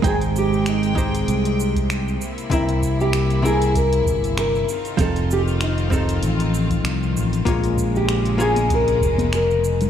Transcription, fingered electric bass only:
X:1
M:4/4
L:1/8
Q:"Swing 16ths" 1/4=97
K:Bbdor
V:1 name="Fingered electric bass" clef=bass
A,,,4 C,,3 z | C,,4- C,, G,,,2 z | F,,,4 =A,,,2 C,, A,,, | B,,,4- B,,, F,,,3 |]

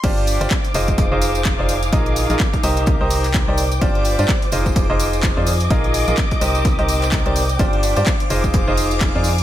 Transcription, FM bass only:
X:1
M:4/4
L:1/16
Q:"Swing 16ths" 1/4=127
K:Cm
V:1 name="FM bass" clef=bass
G,,,3 G,,, z2 F,,,3 F,,,4 F,,,3 | B,,,3 B,,, z2 C,,3 C,,4 C,,3 | G,,,3 G,, z2 F,,,3 F,,,4 F,,3 | B,,,3 B,,, z2 C,,3 C,,4 C,,3 |
G,,,3 G,, z2 F,,,3 F,,,4 F,,3 |]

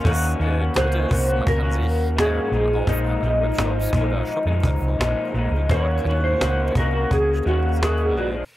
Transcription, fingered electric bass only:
X:1
M:4/4
L:1/16
Q:1/4=85
K:Ebdor
V:1 name="Fingered electric bass" clef=bass
E,,2 E,,2 D,,2 C,,2 D,,2 E,,4 B,,,2 | B,,,2 B,,,2 A,,,2 B,,,2 z F,, D,, C,, B,,, z B,,, D,, | E,,2 E,,2 D,,2 C,,2 D,,2 E,,4 B,,,2 |]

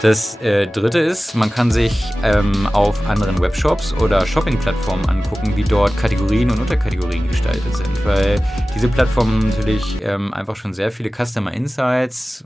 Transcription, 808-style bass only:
X:1
M:4/4
L:1/16
Q:1/4=144
K:Emix
V:1 name="808-style bass" clef=bass
z16 | E,,,6 E,,,8- E,,,2 | E,,,6 E,,,8- E,,,2 | A,,,6 A,,,8- A,,,2 |
A,,,6 A,,,6- A,,, A,,,3 | F,,,6 F,,,8- F,,,2 |]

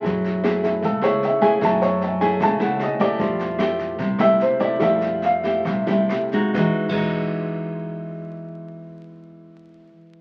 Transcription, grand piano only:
X:1
M:4/4
L:1/8
Q:1/4=145
K:E
V:1 name="Grand piano"
z4 A c e g | a c e g a f d =d- | =d z4 e =c d | e2 =f z4 z |
z8 | z8 |]
V:2 name="Grand piano"
z3 [A,E]3 z2 | [A,E] z3 [G,A,E] z3 | [=G,A,E]8 | [=G,A,E]4- [G,A,E] [G,A,E] z2 |
z8 | z8 |]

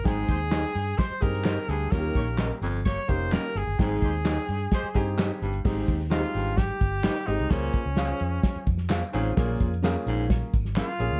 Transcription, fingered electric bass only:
X:1
M:4/4
L:1/16
Q:1/4=129
K:Ab
V:1 name="Fingered electric bass" clef=bass
A,,,2 E,,4 G,,2 z2 G,,4 =D,,2 | E,,2 B,,,4 G,,,4 F,,,3 z G,,, G,,, | A,,,2 E,,4 G,,2 z2 G,,4 G,,,2 | A,,,2 E,,4 A,,,4 G,,,3 z A,,, C,, |
D,,2 z D,,3 F,,2 z2 F,,4 =A,,,2 | B,,,2 F,,4 B,,,4 A,,,3 z B,,, =D,, |]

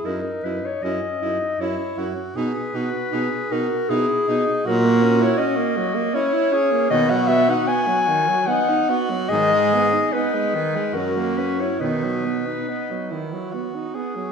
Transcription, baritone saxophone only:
X:1
M:3/4
L:1/8
Q:1/4=77
K:B
V:1 name="Baritone saxophone" clef=bass
F,, F,, F,, F,, F,, F,, | B,, B,, B,, B,, B,, B,, | A,,2 z4 | B,,2 z4 |
G,,2 z2 F,,2 | B,,2 z4 |]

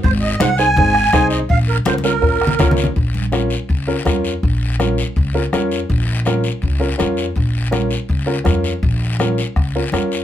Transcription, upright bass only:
X:1
M:4/4
L:1/8
Q:1/4=164
K:Bbm
V:1 name="Upright bass" clef=bass
A,,,2 C,,2 A,,,2 C,,2 | B,,,2 D,,2 B,,,2 D,,2 | B,,,4 D,,2 F,,2 | B,,,4 D,,2 F,,2 |
B,,,4 D,,2 F,,2 | B,,,4 D,,2 F,,2 | B,,,4 D,,2 F,,2 |]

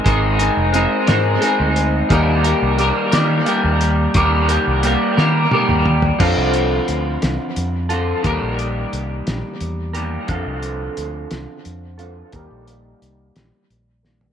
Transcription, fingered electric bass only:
X:1
M:6/8
L:1/16
Q:3/8=59
K:Eblyd
V:1 name="Fingered electric bass" clef=bass
_A,,,3 F,,,2 z _A,,2 z D,,3 | E,,3 C,,2 z E,2 z E,,3 | E,,3 C,,2 z E,2 z E,,3 | F,, C,,3 D,,2 C,, z F,,4 |
E,, B,,,3 C,,2 B,,, z =E,,4 | F,, C,,3 D,,2 C,, z F,,4 | E,, B,,,3 C,,2 B,,, z B,,,4 |]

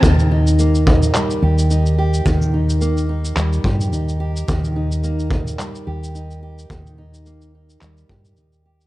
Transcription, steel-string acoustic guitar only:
X:1
M:4/4
L:1/8
Q:"Swing 16ths" 1/4=108
K:Ebmix
V:1 name="Steel-string acoustic guitar"
E, E B, E G, G E G | E, E B, E G, G E G | E, E B, E G, G E G | E, E B, E G, G E G |]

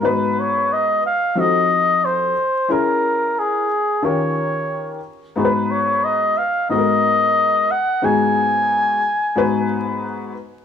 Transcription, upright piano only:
X:1
M:4/4
L:1/8
Q:"Swing 16ths" 1/4=90
K:G#dor
V:1 name="Upright piano"
[G,,B,DFB]3 z [=F,=C_E_G=A]3 z | [C=EGA]3 z [D,C^E=GA]3 z | [G,,B,DFGB]3 z [G,,B,DF=A^A]3 z | [G,,B,DFG]3 z [G,,B,DFB]3 z |]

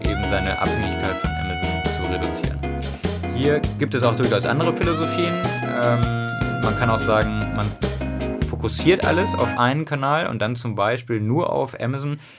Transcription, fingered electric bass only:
X:1
M:4/4
L:1/8
Q:"Swing" 1/4=100
K:Dbmix
V:1 name="Fingered electric bass" clef=bass
D,,2 _F,,2 E,, F,, E,,2 | D,,2 F,,2 A,,2 C,2 | A,,2 C,2 B,, C, =G,,,2 | A,,,2 =C,,2 E,,2 G,,2 |]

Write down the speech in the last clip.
eben seine Abhängigkeit von Amazon zu reduzieren. Hier gibt es auch durchaus andere Philosophien. Ähm, man kann auch sagen, man fokussiert alles auf einen Kanal und dann zum Beispiel nur auf Amazon,